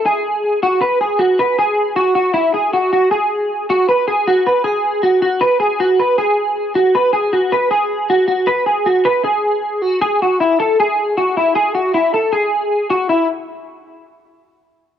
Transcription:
0, 0, Header, 1, 2, 480
1, 0, Start_track
1, 0, Key_signature, 4, "major"
1, 0, Tempo, 383877
1, 1018, Time_signature, 4, 2, 24, 8
1, 18740, End_track
2, 0, Start_track
2, 0, Title_t, "Clean electric guitar"
2, 0, Program_c, 0, 27
2, 70, Note_on_c, 0, 68, 84
2, 741, Note_off_c, 0, 68, 0
2, 788, Note_on_c, 0, 66, 78
2, 1016, Note_off_c, 0, 66, 0
2, 1021, Note_on_c, 0, 71, 98
2, 1257, Note_off_c, 0, 71, 0
2, 1262, Note_on_c, 0, 68, 75
2, 1489, Note_on_c, 0, 66, 85
2, 1499, Note_off_c, 0, 68, 0
2, 1733, Note_off_c, 0, 66, 0
2, 1740, Note_on_c, 0, 71, 87
2, 1977, Note_off_c, 0, 71, 0
2, 1982, Note_on_c, 0, 68, 89
2, 2430, Note_off_c, 0, 68, 0
2, 2454, Note_on_c, 0, 66, 85
2, 2677, Note_off_c, 0, 66, 0
2, 2692, Note_on_c, 0, 66, 73
2, 2918, Note_off_c, 0, 66, 0
2, 2923, Note_on_c, 0, 64, 111
2, 3169, Note_off_c, 0, 64, 0
2, 3174, Note_on_c, 0, 68, 80
2, 3412, Note_off_c, 0, 68, 0
2, 3417, Note_on_c, 0, 66, 80
2, 3645, Note_off_c, 0, 66, 0
2, 3660, Note_on_c, 0, 66, 79
2, 3884, Note_off_c, 0, 66, 0
2, 3889, Note_on_c, 0, 68, 78
2, 4567, Note_off_c, 0, 68, 0
2, 4626, Note_on_c, 0, 66, 77
2, 4855, Note_off_c, 0, 66, 0
2, 4860, Note_on_c, 0, 71, 99
2, 5092, Note_off_c, 0, 71, 0
2, 5097, Note_on_c, 0, 68, 80
2, 5334, Note_off_c, 0, 68, 0
2, 5345, Note_on_c, 0, 66, 84
2, 5578, Note_off_c, 0, 66, 0
2, 5584, Note_on_c, 0, 71, 87
2, 5798, Note_off_c, 0, 71, 0
2, 5803, Note_on_c, 0, 68, 88
2, 6257, Note_off_c, 0, 68, 0
2, 6291, Note_on_c, 0, 66, 80
2, 6514, Note_off_c, 0, 66, 0
2, 6529, Note_on_c, 0, 66, 71
2, 6763, Note_on_c, 0, 71, 103
2, 6769, Note_off_c, 0, 66, 0
2, 6995, Note_off_c, 0, 71, 0
2, 7000, Note_on_c, 0, 68, 82
2, 7244, Note_off_c, 0, 68, 0
2, 7253, Note_on_c, 0, 66, 80
2, 7490, Note_off_c, 0, 66, 0
2, 7497, Note_on_c, 0, 71, 84
2, 7724, Note_off_c, 0, 71, 0
2, 7729, Note_on_c, 0, 68, 81
2, 8404, Note_off_c, 0, 68, 0
2, 8444, Note_on_c, 0, 66, 81
2, 8685, Note_off_c, 0, 66, 0
2, 8689, Note_on_c, 0, 71, 89
2, 8911, Note_off_c, 0, 71, 0
2, 8916, Note_on_c, 0, 68, 81
2, 9160, Note_off_c, 0, 68, 0
2, 9166, Note_on_c, 0, 66, 83
2, 9405, Note_off_c, 0, 66, 0
2, 9407, Note_on_c, 0, 71, 88
2, 9633, Note_off_c, 0, 71, 0
2, 9638, Note_on_c, 0, 68, 90
2, 10091, Note_off_c, 0, 68, 0
2, 10126, Note_on_c, 0, 66, 85
2, 10336, Note_off_c, 0, 66, 0
2, 10351, Note_on_c, 0, 66, 72
2, 10591, Note_on_c, 0, 71, 105
2, 10597, Note_off_c, 0, 66, 0
2, 10826, Note_off_c, 0, 71, 0
2, 10831, Note_on_c, 0, 68, 77
2, 11077, Note_off_c, 0, 68, 0
2, 11079, Note_on_c, 0, 66, 81
2, 11314, Note_on_c, 0, 71, 88
2, 11320, Note_off_c, 0, 66, 0
2, 11551, Note_off_c, 0, 71, 0
2, 11556, Note_on_c, 0, 68, 89
2, 12276, Note_off_c, 0, 68, 0
2, 12276, Note_on_c, 0, 66, 83
2, 12517, Note_off_c, 0, 66, 0
2, 12522, Note_on_c, 0, 68, 96
2, 12762, Note_off_c, 0, 68, 0
2, 12780, Note_on_c, 0, 66, 72
2, 13002, Note_off_c, 0, 66, 0
2, 13007, Note_on_c, 0, 64, 74
2, 13244, Note_off_c, 0, 64, 0
2, 13249, Note_on_c, 0, 69, 87
2, 13486, Note_off_c, 0, 69, 0
2, 13500, Note_on_c, 0, 68, 86
2, 13943, Note_off_c, 0, 68, 0
2, 13972, Note_on_c, 0, 66, 82
2, 14208, Note_off_c, 0, 66, 0
2, 14216, Note_on_c, 0, 64, 66
2, 14440, Note_off_c, 0, 64, 0
2, 14445, Note_on_c, 0, 68, 95
2, 14682, Note_off_c, 0, 68, 0
2, 14687, Note_on_c, 0, 66, 70
2, 14926, Note_off_c, 0, 66, 0
2, 14932, Note_on_c, 0, 64, 76
2, 15169, Note_off_c, 0, 64, 0
2, 15177, Note_on_c, 0, 69, 74
2, 15407, Note_off_c, 0, 69, 0
2, 15412, Note_on_c, 0, 68, 82
2, 16089, Note_off_c, 0, 68, 0
2, 16134, Note_on_c, 0, 66, 70
2, 16366, Note_off_c, 0, 66, 0
2, 16371, Note_on_c, 0, 64, 66
2, 16595, Note_off_c, 0, 64, 0
2, 18740, End_track
0, 0, End_of_file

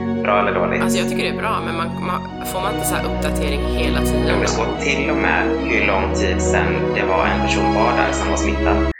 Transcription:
0, 0, Header, 1, 6, 480
1, 0, Start_track
1, 0, Key_signature, 5, "major"
1, 0, Tempo, 940439
1, 1187, Time_signature, 6, 3, 24, 8
1, 1188, Tempo, 821918
1, 3588, Tempo, 808625
1, 5059, End_track
2, 0, Start_track
2, 0, Title_t, "Violin section"
2, 0, Program_c, 0, 48
2, 0, Note_on_c, 0, 78, 38
2, 409, Note_off_c, 0, 78, 0
2, 478, Note_on_c, 0, 78, 35
2, 702, Note_off_c, 0, 78, 0
2, 719, Note_on_c, 0, 80, 35
2, 955, Note_off_c, 0, 80, 0
2, 959, Note_on_c, 0, 82, 39
2, 1182, Note_off_c, 0, 82, 0
2, 1184, Note_on_c, 0, 78, 64
2, 1654, Note_off_c, 0, 78, 0
2, 1680, Note_on_c, 0, 73, 53
2, 1915, Note_on_c, 0, 75, 55
2, 1920, Note_off_c, 0, 73, 0
2, 2387, Note_off_c, 0, 75, 0
2, 2391, Note_on_c, 0, 78, 59
2, 2623, Note_on_c, 0, 76, 65
2, 2625, Note_off_c, 0, 78, 0
2, 3104, Note_on_c, 0, 75, 61
2, 3109, Note_off_c, 0, 76, 0
2, 3343, Note_on_c, 0, 73, 53
2, 3349, Note_off_c, 0, 75, 0
2, 3704, Note_off_c, 0, 73, 0
2, 3711, Note_on_c, 0, 70, 58
2, 3825, Note_on_c, 0, 71, 61
2, 3830, Note_off_c, 0, 70, 0
2, 3946, Note_off_c, 0, 71, 0
2, 3955, Note_on_c, 0, 76, 64
2, 4068, Note_on_c, 0, 80, 79
2, 4072, Note_off_c, 0, 76, 0
2, 4549, Note_on_c, 0, 75, 68
2, 4555, Note_off_c, 0, 80, 0
2, 4790, Note_off_c, 0, 75, 0
2, 4790, Note_on_c, 0, 76, 66
2, 5059, Note_off_c, 0, 76, 0
2, 5059, End_track
3, 0, Start_track
3, 0, Title_t, "Violin section"
3, 0, Program_c, 1, 48
3, 0, Note_on_c, 1, 70, 49
3, 839, Note_off_c, 1, 70, 0
3, 1186, Note_on_c, 1, 63, 47
3, 1187, Note_on_c, 1, 66, 46
3, 1896, Note_off_c, 1, 63, 0
3, 1897, Note_off_c, 1, 66, 0
3, 1920, Note_on_c, 1, 63, 41
3, 1921, Note_on_c, 1, 66, 40
3, 2267, Note_off_c, 1, 66, 0
3, 2273, Note_on_c, 1, 68, 40
3, 2610, Note_off_c, 1, 63, 0
3, 2617, Note_off_c, 1, 68, 0
3, 2631, Note_on_c, 1, 61, 51
3, 2632, Note_on_c, 1, 70, 53
3, 3340, Note_off_c, 1, 61, 0
3, 3341, Note_off_c, 1, 70, 0
3, 3351, Note_on_c, 1, 66, 43
3, 3355, Note_on_c, 1, 71, 47
3, 4072, Note_off_c, 1, 66, 0
3, 4074, Note_off_c, 1, 71, 0
3, 4078, Note_on_c, 1, 64, 62
3, 4080, Note_on_c, 1, 73, 61
3, 4782, Note_off_c, 1, 64, 0
3, 4788, Note_off_c, 1, 73, 0
3, 4795, Note_on_c, 1, 64, 54
3, 4795, Note_on_c, 1, 73, 53
3, 5059, Note_off_c, 1, 64, 0
3, 5059, Note_off_c, 1, 73, 0
3, 5059, End_track
4, 0, Start_track
4, 0, Title_t, "Cello section"
4, 0, Program_c, 2, 48
4, 0, Note_on_c, 2, 58, 47
4, 959, Note_off_c, 2, 58, 0
4, 1189, Note_on_c, 2, 63, 42
4, 1898, Note_off_c, 2, 63, 0
4, 1922, Note_on_c, 2, 66, 47
4, 2623, Note_on_c, 2, 64, 46
4, 2626, Note_off_c, 2, 66, 0
4, 3336, Note_off_c, 2, 64, 0
4, 3349, Note_on_c, 2, 66, 49
4, 4068, Note_on_c, 2, 64, 56
4, 4071, Note_off_c, 2, 66, 0
4, 5059, Note_off_c, 2, 64, 0
4, 5059, End_track
5, 0, Start_track
5, 0, Title_t, "Viola section"
5, 0, Program_c, 3, 48
5, 0, Note_on_c, 3, 66, 43
5, 0, Note_on_c, 3, 73, 44
5, 1061, Note_off_c, 3, 66, 0
5, 1061, Note_off_c, 3, 73, 0
5, 1184, Note_on_c, 3, 59, 46
5, 1186, Note_on_c, 3, 51, 44
5, 1895, Note_off_c, 3, 59, 0
5, 1896, Note_off_c, 3, 51, 0
5, 1917, Note_on_c, 3, 51, 47
5, 1918, Note_on_c, 3, 59, 49
5, 2609, Note_off_c, 3, 51, 0
5, 2610, Note_off_c, 3, 59, 0
5, 2623, Note_on_c, 3, 52, 44
5, 2623, Note_on_c, 3, 58, 45
5, 3336, Note_off_c, 3, 52, 0
5, 3336, Note_off_c, 3, 58, 0
5, 3350, Note_on_c, 3, 63, 51
5, 3351, Note_on_c, 3, 54, 55
5, 4057, Note_off_c, 3, 54, 0
5, 4072, Note_off_c, 3, 63, 0
5, 4072, Note_on_c, 3, 64, 59
5, 4073, Note_on_c, 3, 56, 55
5, 4780, Note_off_c, 3, 56, 0
5, 4788, Note_off_c, 3, 64, 0
5, 4792, Note_on_c, 3, 56, 62
5, 4795, Note_on_c, 3, 64, 58
5, 5059, Note_off_c, 3, 56, 0
5, 5059, Note_off_c, 3, 64, 0
5, 5059, End_track
6, 0, Start_track
6, 0, Title_t, "Double bass section"
6, 0, Program_c, 4, 48
6, 0, Note_on_c, 4, 30, 36
6, 1062, Note_off_c, 4, 30, 0
6, 1191, Note_on_c, 4, 35, 44
6, 2603, Note_off_c, 4, 35, 0
6, 2627, Note_on_c, 4, 37, 47
6, 3338, Note_off_c, 4, 37, 0
6, 3351, Note_on_c, 4, 39, 53
6, 4072, Note_off_c, 4, 39, 0
6, 4074, Note_on_c, 4, 37, 53
6, 5059, Note_off_c, 4, 37, 0
6, 5059, End_track
0, 0, End_of_file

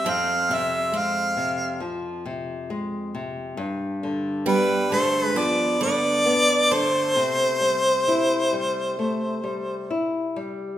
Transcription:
0, 0, Header, 1, 4, 480
1, 0, Start_track
1, 0, Key_signature, 0, "major"
1, 0, Tempo, 887574
1, 20, Time_signature, 4, 2, 24, 8
1, 3380, Tempo, 914634
1, 5752, End_track
2, 0, Start_track
2, 0, Title_t, "Harmonica"
2, 0, Program_c, 0, 22
2, 0, Note_on_c, 0, 76, 88
2, 54, Note_on_c, 0, 77, 96
2, 62, Note_off_c, 0, 76, 0
2, 296, Note_on_c, 0, 76, 89
2, 304, Note_off_c, 0, 77, 0
2, 529, Note_on_c, 0, 77, 89
2, 537, Note_off_c, 0, 76, 0
2, 989, Note_off_c, 0, 77, 0
2, 2422, Note_on_c, 0, 71, 88
2, 2642, Note_off_c, 0, 71, 0
2, 2665, Note_on_c, 0, 72, 96
2, 2833, Note_off_c, 0, 72, 0
2, 2833, Note_on_c, 0, 71, 96
2, 2910, Note_on_c, 0, 74, 99
2, 2918, Note_off_c, 0, 71, 0
2, 3145, Note_off_c, 0, 74, 0
2, 3152, Note_on_c, 0, 74, 123
2, 3633, Note_on_c, 0, 72, 100
2, 3641, Note_off_c, 0, 74, 0
2, 5304, Note_off_c, 0, 72, 0
2, 5752, End_track
3, 0, Start_track
3, 0, Title_t, "Twelve-string acoustic guitar"
3, 0, Program_c, 1, 25
3, 32, Note_on_c, 1, 60, 85
3, 266, Note_off_c, 1, 60, 0
3, 275, Note_on_c, 1, 60, 62
3, 499, Note_off_c, 1, 60, 0
3, 506, Note_on_c, 1, 60, 66
3, 978, Note_off_c, 1, 60, 0
3, 2412, Note_on_c, 1, 55, 78
3, 2637, Note_off_c, 1, 55, 0
3, 2660, Note_on_c, 1, 57, 70
3, 2828, Note_off_c, 1, 57, 0
3, 2828, Note_on_c, 1, 56, 70
3, 2899, Note_off_c, 1, 56, 0
3, 2899, Note_on_c, 1, 59, 69
3, 3134, Note_off_c, 1, 59, 0
3, 3141, Note_on_c, 1, 59, 87
3, 3599, Note_off_c, 1, 59, 0
3, 3624, Note_on_c, 1, 57, 73
3, 5300, Note_off_c, 1, 57, 0
3, 5752, End_track
4, 0, Start_track
4, 0, Title_t, "Nylon-string guitar"
4, 0, Program_c, 2, 24
4, 25, Note_on_c, 2, 41, 61
4, 264, Note_on_c, 2, 48, 43
4, 492, Note_off_c, 2, 48, 0
4, 498, Note_on_c, 2, 56, 53
4, 727, Note_off_c, 2, 56, 0
4, 739, Note_on_c, 2, 48, 49
4, 969, Note_off_c, 2, 48, 0
4, 976, Note_on_c, 2, 53, 53
4, 1208, Note_off_c, 2, 53, 0
4, 1220, Note_on_c, 2, 48, 50
4, 1450, Note_off_c, 2, 48, 0
4, 1461, Note_on_c, 2, 56, 56
4, 1690, Note_off_c, 2, 56, 0
4, 1701, Note_on_c, 2, 48, 45
4, 1914, Note_off_c, 2, 41, 0
4, 1930, Note_off_c, 2, 48, 0
4, 1932, Note_on_c, 2, 43, 66
4, 2181, Note_on_c, 2, 50, 45
4, 2410, Note_on_c, 2, 59, 53
4, 2411, Note_off_c, 2, 50, 0
4, 2646, Note_off_c, 2, 59, 0
4, 2647, Note_on_c, 2, 50, 50
4, 2885, Note_off_c, 2, 50, 0
4, 2892, Note_on_c, 2, 53, 56
4, 3129, Note_off_c, 2, 53, 0
4, 3139, Note_on_c, 2, 50, 47
4, 3375, Note_off_c, 2, 50, 0
4, 3385, Note_on_c, 2, 59, 56
4, 3613, Note_off_c, 2, 59, 0
4, 3622, Note_on_c, 2, 50, 49
4, 3834, Note_off_c, 2, 43, 0
4, 3850, Note_off_c, 2, 50, 0
4, 3858, Note_on_c, 2, 48, 62
4, 4091, Note_on_c, 2, 55, 43
4, 4325, Note_off_c, 2, 55, 0
4, 4340, Note_on_c, 2, 64, 50
4, 4570, Note_off_c, 2, 64, 0
4, 4575, Note_on_c, 2, 55, 49
4, 4807, Note_off_c, 2, 55, 0
4, 4816, Note_on_c, 2, 57, 47
4, 5049, Note_off_c, 2, 57, 0
4, 5052, Note_on_c, 2, 55, 41
4, 5288, Note_off_c, 2, 55, 0
4, 5298, Note_on_c, 2, 64, 43
4, 5533, Note_off_c, 2, 64, 0
4, 5539, Note_on_c, 2, 55, 46
4, 5752, Note_off_c, 2, 48, 0
4, 5752, Note_off_c, 2, 55, 0
4, 5752, End_track
0, 0, End_of_file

